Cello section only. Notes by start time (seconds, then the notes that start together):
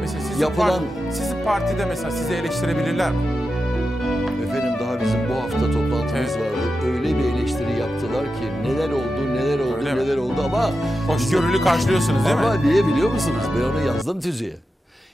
Already playing: F#4
0.43 E4
0.95 C#4
1.46 F#4
1.98 E4
2.48 D4
3.49 F#4
3.75 E4
4.00 D4
4.50 B3
5.00 C#4
5.51 D4
6.02 F#4
6.53 G4
7.04 A4
7.30 D4
8.09 E4
8.64 F#4
10.02 G3
10.29 F#3
10.57 E3
11.09 A3
11.34 B3
11.86 A3
12.12 G#3
12.38 A3
13.17 E3
13.42 D3
13.69 C#3